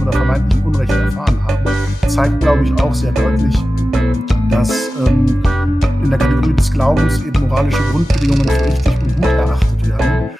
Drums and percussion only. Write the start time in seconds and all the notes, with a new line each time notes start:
0.12 closed hi-hat, cowbell
0.35 closed hi-hat
0.51 kick, closed hi-hat
0.74 closed hi-hat
0.89 closed hi-hat, cowbell
1.11 closed hi-hat
1.27 kick, cross-stick, closed hi-hat
1.49 closed hi-hat, cowbell
1.66 open hi-hat
2.03 kick, closed hi-hat, cowbell
2.24 closed hi-hat
2.41 closed hi-hat
2.78 kick, cross-stick, closed hi-hat, cowbell
3.01 closed hi-hat
3.16 closed hi-hat, cowbell
3.39 closed hi-hat
3.55 kick, closed hi-hat
3.77 closed hi-hat
3.93 closed hi-hat, cowbell
4.14 closed hi-hat
4.29 kick, cross-stick, closed hi-hat
4.51 closed hi-hat, cowbell
4.69 open hi-hat
5.06 kick, closed hi-hat, cowbell
5.27 closed hi-hat
5.45 kick, closed hi-hat
5.81 kick, cross-stick, closed hi-hat, cowbell
6.05 closed hi-hat
6.20 closed hi-hat, cowbell
6.43 cross-stick
6.58 kick, closed hi-hat
6.81 closed hi-hat
6.97 closed hi-hat, cowbell
7.18 closed hi-hat
7.34 kick, cross-stick, closed hi-hat
7.56 closed hi-hat, cowbell
7.73 open hi-hat
8.10 kick, closed hi-hat, cowbell, vibraslap
8.32 closed hi-hat
8.50 closed hi-hat
8.70 closed hi-hat
8.86 kick, cross-stick, closed hi-hat, cowbell
9.09 closed hi-hat
9.23 closed hi-hat, cowbell
9.46 closed hi-hat
9.62 kick, closed hi-hat
9.84 closed hi-hat
9.99 closed hi-hat, cowbell